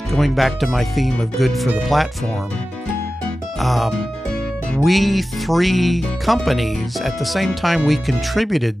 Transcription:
X:1
M:4/4
L:1/16
Q:"Swing" 1/4=171
K:E
V:1 name="Steel-string acoustic guitar"
z4 d2 e2 f4 z2 B2- | B6 z8 z2 | g4 f2 e2 d2 d6 | c4 e2 g2 a6 z2 |
z4 c2 d2 d4 z2 e2- | e12 z4 |]
V:2 name="Violin"
E3 z12 z | z2 d4 c2 B4 F3 z | z16 | z16 |
z16 | z2 B2 c2 c6 e4 |]
V:3 name="Steel-string acoustic guitar"
[C,E,^A,CF]2 z2 [C,E,A,CF] z3 [C,E,A,CF]2 z2 [C,E,A,CF] z [A,CF]2 | [B,,C,F,B,DB]2 z2 [B,,C,F,B,DB] z3 [B,,C,F,B,DB]2 z2 [B,,C,F,B,DB] z [F,B,DB]2 | [E,G,B,DG]2 z2 [E,G,B,DG] z3 [E,G,B,DG]2 z2 [E,G,B,DG] z [B,DG]2 | [C,E,A,CG]2 z2 [C,E,A,CG] z3 [C,E,A,CG]2 z2 [C,E,A,CG] z [A,CG]2 |
[B,,F,B,DF]2 z2 [B,,F,B,DF] z3 [B,,F,B,DF]2 z2 [B,,F,B,DF] z [B,DF]2 | [E,B,CG]2 z2 [E,B,CG] z3 [E,B,CG]2 z2 [E,B,CG] z [B,CG]2 |]
V:4 name="Upright bass" clef=bass
F,,,4 F,,,4 G,,,4 ^A,,,4 | B,,,8 F,,8 | E,,8 B,,,8 | A,,,8 E,,,8 |
B,,,8 C,,4 D,,4 | E,,8 B,,,8 |]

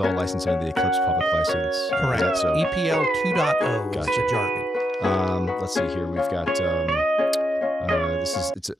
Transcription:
X:1
M:4/4
L:1/8
Q:"Swing" 1/4=84
K:F#
V:1 name="Pedal steel guitar"
z2 f d c e d c | B d c B4 z | z2 c d3 c2 |]
V:2 name="Ukulele"
[CFAc] [CFc] [CFAc]2 [CFAc] [CFc] [CFAc] [CFc] | [DFGB] [DFB] [DFGB]2 [DFGB] [DFB] [DFGB] [DFB] | [CEGc] [CEc] [CEGc]2 [CEGc] [CEc] [CEGc] [CEc] |]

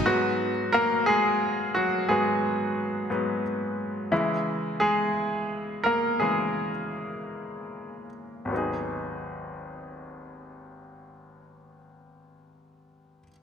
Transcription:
X:1
M:6/8
L:1/8
Q:3/8=56
K:G#m
V:1 name="Grand piano"
F2 [A,A] [G,G]2 [F,F] | [G,G]3 z3 | E2 [G,G]3 [A,A] | G4- G z |
z6 | z6 |]
V:2 name="Grand piano" clef=bass
[G,,F,B,] z4 z | [G,,F,B,]3 [G,,F,B,] z2 | [C,E,G,]3 z3 | [C,E,G,] z4 z |
[G,,,D,,F,B,DG]6- | [G,,,D,,F,B,DG]6 |]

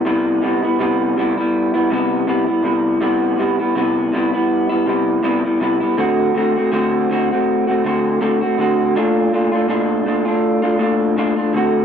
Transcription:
X:1
M:4/4
L:1/16
Q:"Swing 16ths" 1/4=81
K:Clyd
V:1 name="Clean electric guitar"
[C,G,B,E]2 [C,G,B,E] [G,B,E] [C,G,B,E]2 [C,G,B,E] [G,B,E]2 [G,B,E] [C,G,B,E]2 [C,G,B,E] [G,B,E] [C,G,B,E]2 | [C,G,B,E]2 [C,G,B,E] [G,B,E] [C,G,B,E]2 [C,G,B,E] [G,B,E]2 [G,B,E] [C,G,B,E]2 [C,G,B,E] [G,B,E] [C,G,B,E] [G,B,E] | [D,A,CF]2 [D,A,CF] [A,CF] [D,A,CF]2 [D,A,CF] [A,CF]2 [A,CF] [D,A,CF]2 [D,A,CF] [A,CF] [D,A,CF]2 | [_B,,A,D=F]2 [B,,A,DF] [A,DF] [B,,A,DF]2 [B,,A,DF] [A,DF]2 [A,DF] [B,,A,DF]2 [B,,A,DF] [A,DF] [D,A,C^F]2 |]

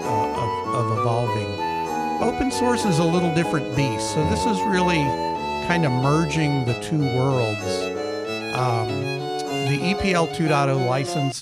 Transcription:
X:1
M:12/8
L:1/16
Q:3/8=64
K:A
V:1 name="Flute"
a2 b2 c'2 d'2 b2 a2 g2 f2 a2 g2 f2 g2 | a16- a2 z6 | [K:F#m] A6 F6 G6 ^E6 |]
V:2 name="Violin"
A6 B6 B6 B6 | c6 c2 d2 e2 f2 e2 f2 e2 f2 e2 | [K:F#m] c e d2 e g f2 e g f2 ^e g f d e f g2 f d e2 |]
V:3 name="Harpsichord"
[B,FB]12 [B,FB]6 [DEB]6 | [CEA]24 | [K:F#m] [CFA]12 [CGB]12 |]
V:4 name="Harpsichord" clef=bass
D,,2 F,,2 A,,2 B,,2 G,,2 E,,2 ^D,,2 E,,2 F,,2 E,,2 F,,2 G,,2 | A,,2 G,,2 F,,2 D,,2 E,,2 D,,2 E,,2 D,,2 E,,2 G,,2 F,,2 G,,2 | [K:F#m] F,,2 G,,2 A,,2 B,,2 C,2 D,2 C,2 ^E,2 D,2 E,2 F,2 E,2 |]
V:5 name="Bassoon" clef=bass
D,,2 F,,2 A,,2 B,,2 G,,2 E,,2 ^D,,2 E,,2 F,,2 E,,2 F,,2 G,,2 | A,,2 G,,2 F,,2 D,,2 E,,2 D,,2 E,,2 D,,2 E,,2 G,,2 F,,2 G,,2 | [K:F#m] F,,2 G,,2 A,,2 B,,2 C,2 D,2 C,2 ^E,2 D,2 E,2 F,2 E,2 |]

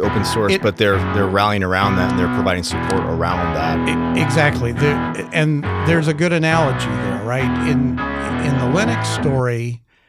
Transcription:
X:1
M:4/4
L:1/8
Q:1/4=102
K:E
V:1 name="Overdriven electric guitar" clef=bass
[E,,B,,E,] z2 [F,,C,F,] z2 [B,,F,B,]2 | z [E,,B,,E,] [E,,B,,] [C,G,C] [E,,B,,E,]2 [A,,E,A,] [E,,B,,] | [E,,B,,E,] z2 [F,,C,F,] z2 [B,,F,B,]2 | z [E,,B,,E,] [E,,B,,] [C,G,C] [E,,B,,E,]2 [A,,E,A,] [E,,B,,] |]
V:2 name="Picked electric bass" clef=bass
E,,, z2 F,,, z2 B,,,2 | z E,,, E,,, C,, E,,,2 A,,, E,,, | z3 F,,, z2 B,,,2 | z E,,, E,,, C,, E,,,2 A,,, E,,, |]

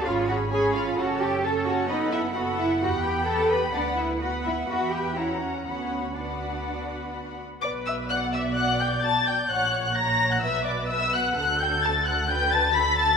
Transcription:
X:1
M:4/4
L:1/16
Q:1/4=129
K:Bm
V:1 name="Violin section"
^e2 f2 ^g2 e2 f2 =g2 a2 f2 | ^d2 e2 f2 e2 f2 g2 a2 b2 | d2 e2 f2 e2 f2 g2 e2 c2 | c4 d8- d2 z2 |
d'2 e'2 f'2 e'2 f'2 g'2 a'2 g'2 | f'3 f' ^a'3 f' e'2 d'2 e'2 f'2 | f'2 g'2 a'2 f'2 g'2 a'2 b'2 a'2 |]
V:2 name="Violin section"
[cb]4 [cb]4 [ca]4 [ca]4 | [fb]4 [fb]4 [gb]8 | [fb]4 [fb]4 [eb]4 [f^a]4 | [fb]4 [fb]8- [fb]2 z2 |
d2 e2 f2 e2 f2 g2 a2 g2 | f3 f ^a3 f e2 d2 e2 f2 | f2 g2 a2 f2 g2 a2 b2 a2 |]
V:3 name="Viola section"
[C^G]4 [CG]4 [CA]4 [CA]4 | [B,A]4 [B,A]4 [B,G]8 | [B,B]4 [B,B]4 [B,B]4 [CF]4 | [B,F]4 [B,F]8- [B,F]2 z2 |
B4 d12 | c4 c4 B8 | A8 B4 A4 |]
V:4 name="Cello section"
^E2 F2 ^G2 E2 F2 =G2 A2 F2 | ^D2 E2 F2 E2 F2 G2 A2 B2 | D2 E2 F2 E2 F2 G2 E2 C2 | C4 D8- D2 z2 |
B,,16 | ^A,,8 B,,8 | D,16 |]
V:5 name="Double bass section" clef=bass
^G,,,8 F,,,8- | F,,,8 E,,8 | D,,8 E,,8 | D,,12- D,,2 z2 |
B,,,16 | ^A,,,8 B,,,8 | D,,16 |]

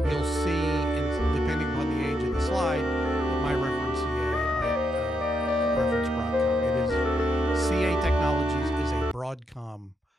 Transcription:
X:1
M:2/4
L:1/16
Q:1/4=105
K:none
V:1 name="Clarinet"
_B A A2 B A2 ^F | G ^F D2 _E2 A F | A c2 _B2 A G2 | ^F F G2 F2 _e2 |
d c c2 d2 d2 | c _B z2 c2 c2 | _B A A2 B A2 G | D4 _E D2 A |]
V:2 name="Accordion"
[D^FA]8- | [D^FA]8 | [A,D^F]8- | [A,D^F]8 |
[_B,_EG]8- | [_B,_EG]8 | [A,D^F]8- | [A,D^F]8 |]
V:3 name="Trombone"
D8 | _B,8 | C8- | C6 z2 |
_B,8- | _B,8 | C4 D4- | D6 z2 |]
V:4 name="Upright bass" clef=bass
D,,8 | D,,8 | D,,8 | D,,8 |
_E,,8 | _E,,8 | D,,8 | D,,8 |]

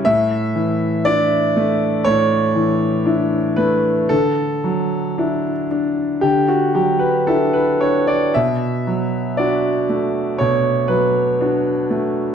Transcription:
X:1
M:4/4
L:1/16
Q:1/4=59
K:Bm
V:1 name="Grand piano"
e4 d4 c6 B2 | A8 G F G B A B c d | e4 d4 c2 B6 |]
V:2 name="Grand piano"
A,,2 E,2 [DE]2 A,2 A,,2 E,2 [DE]2 A,2 | D,2 F,2 [DE]2 D2 D,2 F,2 [DE]2 D2 | B,,2 F,2 [DF]2 A,2 B,,2 F,2 [DF]2 A,2 |]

